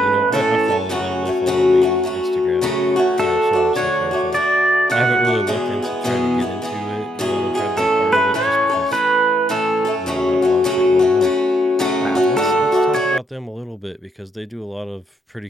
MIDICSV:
0, 0, Header, 1, 3, 480
1, 0, Start_track
1, 0, Key_signature, 3, "major"
1, 0, Tempo, 573066
1, 755, Time_signature, 4, 2, 24, 8
1, 11039, End_track
2, 0, Start_track
2, 0, Title_t, "Pedal steel guitar"
2, 0, Program_c, 0, 26
2, 0, Note_on_c, 0, 71, 84
2, 244, Note_off_c, 0, 71, 0
2, 279, Note_on_c, 0, 69, 68
2, 639, Note_off_c, 0, 69, 0
2, 2676, Note_on_c, 0, 69, 80
2, 3120, Note_off_c, 0, 69, 0
2, 3153, Note_on_c, 0, 73, 74
2, 3598, Note_off_c, 0, 73, 0
2, 3639, Note_on_c, 0, 74, 87
2, 4116, Note_off_c, 0, 74, 0
2, 4119, Note_on_c, 0, 78, 82
2, 4477, Note_off_c, 0, 78, 0
2, 6511, Note_on_c, 0, 69, 78
2, 6806, Note_on_c, 0, 71, 77
2, 6819, Note_off_c, 0, 69, 0
2, 6994, Note_off_c, 0, 71, 0
2, 6998, Note_on_c, 0, 73, 95
2, 7474, Note_off_c, 0, 73, 0
2, 7477, Note_on_c, 0, 71, 84
2, 7966, Note_on_c, 0, 69, 65
2, 7970, Note_off_c, 0, 71, 0
2, 8323, Note_off_c, 0, 69, 0
2, 10360, Note_on_c, 0, 69, 79
2, 10843, Note_on_c, 0, 73, 71
2, 10854, Note_off_c, 0, 69, 0
2, 11039, Note_off_c, 0, 73, 0
2, 11039, End_track
3, 0, Start_track
3, 0, Title_t, "Steel-string acoustic guitar"
3, 0, Program_c, 1, 25
3, 0, Note_on_c, 1, 52, 50
3, 0, Note_on_c, 1, 57, 57
3, 0, Note_on_c, 1, 61, 56
3, 0, Note_on_c, 1, 69, 56
3, 266, Note_off_c, 1, 52, 0
3, 272, Note_on_c, 1, 45, 71
3, 276, Note_on_c, 1, 52, 69
3, 277, Note_off_c, 1, 61, 0
3, 279, Note_off_c, 1, 57, 0
3, 283, Note_on_c, 1, 57, 73
3, 287, Note_on_c, 1, 61, 72
3, 288, Note_off_c, 1, 69, 0
3, 291, Note_on_c, 1, 69, 70
3, 559, Note_off_c, 1, 69, 0
3, 569, Note_on_c, 1, 69, 48
3, 571, Note_off_c, 1, 45, 0
3, 574, Note_off_c, 1, 52, 0
3, 575, Note_off_c, 1, 61, 0
3, 577, Note_off_c, 1, 57, 0
3, 585, Note_on_c, 1, 61, 49
3, 600, Note_on_c, 1, 57, 43
3, 748, Note_on_c, 1, 42, 74
3, 752, Note_off_c, 1, 57, 0
3, 753, Note_off_c, 1, 69, 0
3, 753, Note_on_c, 1, 49, 66
3, 755, Note_off_c, 1, 61, 0
3, 759, Note_on_c, 1, 54, 68
3, 762, Note_on_c, 1, 57, 73
3, 765, Note_on_c, 1, 61, 81
3, 772, Note_on_c, 1, 66, 75
3, 1040, Note_off_c, 1, 66, 0
3, 1049, Note_off_c, 1, 42, 0
3, 1050, Note_on_c, 1, 66, 55
3, 1052, Note_off_c, 1, 49, 0
3, 1052, Note_off_c, 1, 61, 0
3, 1054, Note_off_c, 1, 54, 0
3, 1056, Note_off_c, 1, 57, 0
3, 1062, Note_on_c, 1, 61, 51
3, 1071, Note_on_c, 1, 57, 48
3, 1079, Note_on_c, 1, 54, 39
3, 1224, Note_off_c, 1, 54, 0
3, 1224, Note_on_c, 1, 42, 60
3, 1226, Note_off_c, 1, 57, 0
3, 1230, Note_on_c, 1, 49, 74
3, 1232, Note_off_c, 1, 61, 0
3, 1233, Note_off_c, 1, 66, 0
3, 1235, Note_on_c, 1, 54, 66
3, 1236, Note_on_c, 1, 57, 77
3, 1242, Note_on_c, 1, 61, 80
3, 1244, Note_on_c, 1, 66, 75
3, 1511, Note_off_c, 1, 66, 0
3, 1521, Note_on_c, 1, 66, 60
3, 1522, Note_off_c, 1, 61, 0
3, 1527, Note_off_c, 1, 42, 0
3, 1529, Note_off_c, 1, 49, 0
3, 1530, Note_off_c, 1, 57, 0
3, 1532, Note_off_c, 1, 54, 0
3, 1532, Note_on_c, 1, 61, 53
3, 1540, Note_on_c, 1, 57, 50
3, 1551, Note_on_c, 1, 54, 44
3, 1695, Note_off_c, 1, 54, 0
3, 1705, Note_on_c, 1, 54, 51
3, 1706, Note_off_c, 1, 57, 0
3, 1708, Note_off_c, 1, 66, 0
3, 1713, Note_off_c, 1, 61, 0
3, 1716, Note_on_c, 1, 57, 58
3, 1725, Note_on_c, 1, 61, 58
3, 1734, Note_on_c, 1, 66, 70
3, 2188, Note_off_c, 1, 54, 0
3, 2189, Note_on_c, 1, 42, 71
3, 2191, Note_off_c, 1, 57, 0
3, 2194, Note_on_c, 1, 49, 76
3, 2197, Note_off_c, 1, 66, 0
3, 2198, Note_off_c, 1, 61, 0
3, 2199, Note_on_c, 1, 54, 78
3, 2201, Note_on_c, 1, 57, 93
3, 2207, Note_on_c, 1, 61, 88
3, 2207, Note_on_c, 1, 66, 98
3, 2469, Note_off_c, 1, 66, 0
3, 2479, Note_off_c, 1, 61, 0
3, 2479, Note_on_c, 1, 66, 62
3, 2489, Note_off_c, 1, 42, 0
3, 2489, Note_on_c, 1, 61, 57
3, 2491, Note_off_c, 1, 49, 0
3, 2491, Note_off_c, 1, 57, 0
3, 2493, Note_off_c, 1, 54, 0
3, 2501, Note_on_c, 1, 57, 56
3, 2509, Note_on_c, 1, 54, 49
3, 2655, Note_off_c, 1, 57, 0
3, 2657, Note_off_c, 1, 54, 0
3, 2661, Note_on_c, 1, 50, 60
3, 2665, Note_on_c, 1, 57, 64
3, 2666, Note_off_c, 1, 66, 0
3, 2670, Note_off_c, 1, 61, 0
3, 2674, Note_on_c, 1, 62, 67
3, 2679, Note_on_c, 1, 66, 68
3, 2948, Note_off_c, 1, 66, 0
3, 2958, Note_on_c, 1, 66, 49
3, 2964, Note_off_c, 1, 50, 0
3, 2965, Note_off_c, 1, 62, 0
3, 2966, Note_off_c, 1, 57, 0
3, 2975, Note_on_c, 1, 62, 45
3, 2986, Note_on_c, 1, 57, 44
3, 3143, Note_off_c, 1, 57, 0
3, 3145, Note_off_c, 1, 66, 0
3, 3145, Note_on_c, 1, 50, 69
3, 3147, Note_off_c, 1, 62, 0
3, 3153, Note_on_c, 1, 57, 64
3, 3157, Note_on_c, 1, 62, 63
3, 3167, Note_on_c, 1, 66, 68
3, 3432, Note_off_c, 1, 66, 0
3, 3442, Note_on_c, 1, 66, 45
3, 3446, Note_off_c, 1, 50, 0
3, 3449, Note_off_c, 1, 62, 0
3, 3450, Note_off_c, 1, 57, 0
3, 3460, Note_on_c, 1, 62, 50
3, 3470, Note_on_c, 1, 57, 39
3, 3622, Note_on_c, 1, 50, 56
3, 3625, Note_off_c, 1, 57, 0
3, 3627, Note_off_c, 1, 66, 0
3, 3632, Note_off_c, 1, 62, 0
3, 3636, Note_on_c, 1, 57, 52
3, 3642, Note_on_c, 1, 62, 67
3, 3650, Note_on_c, 1, 66, 65
3, 4091, Note_off_c, 1, 50, 0
3, 4099, Note_off_c, 1, 57, 0
3, 4101, Note_on_c, 1, 50, 66
3, 4104, Note_off_c, 1, 62, 0
3, 4109, Note_on_c, 1, 57, 80
3, 4112, Note_off_c, 1, 66, 0
3, 4114, Note_on_c, 1, 62, 74
3, 4122, Note_on_c, 1, 66, 72
3, 4385, Note_off_c, 1, 66, 0
3, 4395, Note_on_c, 1, 66, 55
3, 4402, Note_off_c, 1, 62, 0
3, 4404, Note_off_c, 1, 50, 0
3, 4408, Note_off_c, 1, 57, 0
3, 4412, Note_on_c, 1, 62, 47
3, 4423, Note_on_c, 1, 57, 42
3, 4581, Note_on_c, 1, 40, 68
3, 4584, Note_off_c, 1, 66, 0
3, 4586, Note_on_c, 1, 47, 73
3, 4590, Note_off_c, 1, 57, 0
3, 4590, Note_on_c, 1, 52, 77
3, 4592, Note_off_c, 1, 62, 0
3, 4593, Note_on_c, 1, 56, 67
3, 4599, Note_on_c, 1, 59, 76
3, 4603, Note_on_c, 1, 68, 70
3, 4868, Note_off_c, 1, 68, 0
3, 4878, Note_on_c, 1, 68, 54
3, 4879, Note_off_c, 1, 59, 0
3, 4884, Note_off_c, 1, 40, 0
3, 4887, Note_off_c, 1, 47, 0
3, 4889, Note_off_c, 1, 52, 0
3, 4889, Note_on_c, 1, 59, 50
3, 4890, Note_off_c, 1, 56, 0
3, 4899, Note_on_c, 1, 56, 45
3, 4906, Note_on_c, 1, 52, 49
3, 5060, Note_off_c, 1, 52, 0
3, 5060, Note_on_c, 1, 40, 74
3, 5063, Note_off_c, 1, 56, 0
3, 5064, Note_on_c, 1, 47, 78
3, 5065, Note_off_c, 1, 68, 0
3, 5067, Note_off_c, 1, 59, 0
3, 5070, Note_on_c, 1, 52, 81
3, 5074, Note_on_c, 1, 56, 78
3, 5078, Note_on_c, 1, 59, 78
3, 5083, Note_on_c, 1, 68, 84
3, 5350, Note_off_c, 1, 68, 0
3, 5360, Note_on_c, 1, 68, 48
3, 5362, Note_off_c, 1, 59, 0
3, 5364, Note_off_c, 1, 40, 0
3, 5366, Note_off_c, 1, 47, 0
3, 5369, Note_off_c, 1, 52, 0
3, 5370, Note_off_c, 1, 56, 0
3, 5372, Note_on_c, 1, 59, 53
3, 5380, Note_on_c, 1, 56, 52
3, 5391, Note_on_c, 1, 52, 49
3, 5533, Note_off_c, 1, 52, 0
3, 5543, Note_on_c, 1, 52, 61
3, 5546, Note_off_c, 1, 56, 0
3, 5547, Note_off_c, 1, 68, 0
3, 5552, Note_off_c, 1, 59, 0
3, 5556, Note_on_c, 1, 56, 57
3, 5566, Note_on_c, 1, 59, 64
3, 5572, Note_on_c, 1, 68, 74
3, 6020, Note_off_c, 1, 52, 0
3, 6021, Note_on_c, 1, 40, 85
3, 6026, Note_off_c, 1, 56, 0
3, 6026, Note_on_c, 1, 47, 82
3, 6027, Note_off_c, 1, 59, 0
3, 6029, Note_off_c, 1, 68, 0
3, 6030, Note_on_c, 1, 52, 80
3, 6036, Note_on_c, 1, 56, 74
3, 6037, Note_on_c, 1, 59, 75
3, 6039, Note_on_c, 1, 68, 82
3, 6314, Note_off_c, 1, 68, 0
3, 6324, Note_on_c, 1, 68, 68
3, 6325, Note_off_c, 1, 40, 0
3, 6325, Note_off_c, 1, 59, 0
3, 6327, Note_off_c, 1, 47, 0
3, 6329, Note_off_c, 1, 52, 0
3, 6332, Note_off_c, 1, 56, 0
3, 6335, Note_on_c, 1, 59, 57
3, 6344, Note_on_c, 1, 56, 54
3, 6354, Note_on_c, 1, 52, 49
3, 6502, Note_off_c, 1, 52, 0
3, 6505, Note_on_c, 1, 45, 65
3, 6509, Note_off_c, 1, 68, 0
3, 6512, Note_on_c, 1, 52, 66
3, 6514, Note_off_c, 1, 56, 0
3, 6514, Note_off_c, 1, 59, 0
3, 6517, Note_on_c, 1, 57, 63
3, 6523, Note_on_c, 1, 61, 67
3, 6526, Note_on_c, 1, 69, 64
3, 6793, Note_off_c, 1, 69, 0
3, 6803, Note_on_c, 1, 69, 52
3, 6807, Note_off_c, 1, 45, 0
3, 6810, Note_off_c, 1, 61, 0
3, 6811, Note_off_c, 1, 52, 0
3, 6813, Note_off_c, 1, 57, 0
3, 6820, Note_on_c, 1, 61, 45
3, 6830, Note_on_c, 1, 57, 42
3, 6986, Note_on_c, 1, 45, 70
3, 6989, Note_off_c, 1, 69, 0
3, 6990, Note_off_c, 1, 57, 0
3, 6990, Note_off_c, 1, 61, 0
3, 6992, Note_on_c, 1, 52, 76
3, 7000, Note_on_c, 1, 57, 67
3, 7000, Note_on_c, 1, 61, 64
3, 7005, Note_on_c, 1, 69, 68
3, 7273, Note_off_c, 1, 69, 0
3, 7283, Note_on_c, 1, 69, 50
3, 7288, Note_off_c, 1, 45, 0
3, 7290, Note_off_c, 1, 61, 0
3, 7291, Note_off_c, 1, 52, 0
3, 7295, Note_off_c, 1, 57, 0
3, 7300, Note_on_c, 1, 61, 51
3, 7314, Note_on_c, 1, 57, 42
3, 7466, Note_off_c, 1, 57, 0
3, 7466, Note_on_c, 1, 52, 59
3, 7469, Note_off_c, 1, 69, 0
3, 7476, Note_off_c, 1, 61, 0
3, 7476, Note_on_c, 1, 57, 51
3, 7486, Note_on_c, 1, 61, 53
3, 7493, Note_on_c, 1, 69, 63
3, 7944, Note_off_c, 1, 52, 0
3, 7949, Note_on_c, 1, 45, 76
3, 7953, Note_off_c, 1, 61, 0
3, 7954, Note_on_c, 1, 52, 78
3, 7956, Note_off_c, 1, 57, 0
3, 7959, Note_on_c, 1, 57, 75
3, 7963, Note_on_c, 1, 61, 72
3, 7966, Note_off_c, 1, 69, 0
3, 7969, Note_on_c, 1, 69, 77
3, 8238, Note_off_c, 1, 69, 0
3, 8248, Note_on_c, 1, 69, 56
3, 8250, Note_off_c, 1, 45, 0
3, 8253, Note_off_c, 1, 52, 0
3, 8255, Note_off_c, 1, 57, 0
3, 8255, Note_off_c, 1, 61, 0
3, 8266, Note_on_c, 1, 61, 49
3, 8278, Note_on_c, 1, 57, 45
3, 8427, Note_on_c, 1, 42, 66
3, 8433, Note_off_c, 1, 69, 0
3, 8433, Note_on_c, 1, 49, 72
3, 8434, Note_off_c, 1, 57, 0
3, 8435, Note_off_c, 1, 61, 0
3, 8439, Note_on_c, 1, 54, 74
3, 8444, Note_on_c, 1, 57, 72
3, 8445, Note_on_c, 1, 61, 74
3, 8449, Note_on_c, 1, 66, 74
3, 8719, Note_off_c, 1, 66, 0
3, 8729, Note_off_c, 1, 61, 0
3, 8730, Note_off_c, 1, 42, 0
3, 8730, Note_on_c, 1, 66, 51
3, 8733, Note_off_c, 1, 49, 0
3, 8736, Note_off_c, 1, 54, 0
3, 8738, Note_off_c, 1, 57, 0
3, 8739, Note_on_c, 1, 61, 51
3, 8750, Note_on_c, 1, 57, 49
3, 8756, Note_on_c, 1, 54, 43
3, 8912, Note_off_c, 1, 54, 0
3, 8913, Note_on_c, 1, 42, 81
3, 8914, Note_off_c, 1, 66, 0
3, 8918, Note_off_c, 1, 57, 0
3, 8919, Note_off_c, 1, 61, 0
3, 8920, Note_on_c, 1, 49, 74
3, 8922, Note_on_c, 1, 54, 82
3, 8928, Note_on_c, 1, 57, 80
3, 8930, Note_on_c, 1, 61, 88
3, 8932, Note_on_c, 1, 66, 88
3, 9197, Note_off_c, 1, 66, 0
3, 9207, Note_on_c, 1, 66, 54
3, 9210, Note_off_c, 1, 61, 0
3, 9213, Note_off_c, 1, 42, 0
3, 9217, Note_off_c, 1, 49, 0
3, 9218, Note_off_c, 1, 54, 0
3, 9220, Note_on_c, 1, 61, 53
3, 9221, Note_off_c, 1, 57, 0
3, 9230, Note_on_c, 1, 57, 54
3, 9236, Note_on_c, 1, 54, 46
3, 9380, Note_off_c, 1, 54, 0
3, 9390, Note_off_c, 1, 57, 0
3, 9390, Note_on_c, 1, 54, 59
3, 9393, Note_off_c, 1, 66, 0
3, 9400, Note_off_c, 1, 61, 0
3, 9401, Note_on_c, 1, 57, 72
3, 9411, Note_on_c, 1, 61, 74
3, 9419, Note_on_c, 1, 66, 68
3, 9874, Note_off_c, 1, 54, 0
3, 9875, Note_on_c, 1, 42, 81
3, 9879, Note_off_c, 1, 57, 0
3, 9880, Note_on_c, 1, 49, 79
3, 9883, Note_off_c, 1, 61, 0
3, 9883, Note_on_c, 1, 54, 90
3, 9886, Note_off_c, 1, 66, 0
3, 9888, Note_on_c, 1, 57, 82
3, 9893, Note_on_c, 1, 61, 90
3, 9896, Note_on_c, 1, 66, 94
3, 10168, Note_off_c, 1, 66, 0
3, 10175, Note_off_c, 1, 42, 0
3, 10178, Note_off_c, 1, 49, 0
3, 10178, Note_on_c, 1, 66, 67
3, 10179, Note_off_c, 1, 54, 0
3, 10180, Note_off_c, 1, 61, 0
3, 10182, Note_off_c, 1, 57, 0
3, 10190, Note_on_c, 1, 61, 64
3, 10198, Note_on_c, 1, 57, 56
3, 10205, Note_on_c, 1, 54, 49
3, 10354, Note_off_c, 1, 54, 0
3, 10356, Note_off_c, 1, 57, 0
3, 10357, Note_on_c, 1, 50, 66
3, 10359, Note_off_c, 1, 66, 0
3, 10365, Note_off_c, 1, 61, 0
3, 10366, Note_on_c, 1, 57, 71
3, 10370, Note_on_c, 1, 62, 73
3, 10375, Note_on_c, 1, 66, 77
3, 10644, Note_off_c, 1, 66, 0
3, 10655, Note_on_c, 1, 66, 52
3, 10656, Note_off_c, 1, 50, 0
3, 10661, Note_off_c, 1, 57, 0
3, 10663, Note_off_c, 1, 62, 0
3, 10672, Note_on_c, 1, 62, 45
3, 10682, Note_on_c, 1, 57, 36
3, 10831, Note_off_c, 1, 57, 0
3, 10834, Note_on_c, 1, 50, 74
3, 10838, Note_off_c, 1, 66, 0
3, 10839, Note_off_c, 1, 62, 0
3, 10841, Note_on_c, 1, 57, 72
3, 10849, Note_on_c, 1, 62, 72
3, 10855, Note_on_c, 1, 66, 79
3, 11039, Note_off_c, 1, 50, 0
3, 11039, Note_off_c, 1, 57, 0
3, 11039, Note_off_c, 1, 62, 0
3, 11039, Note_off_c, 1, 66, 0
3, 11039, End_track
0, 0, End_of_file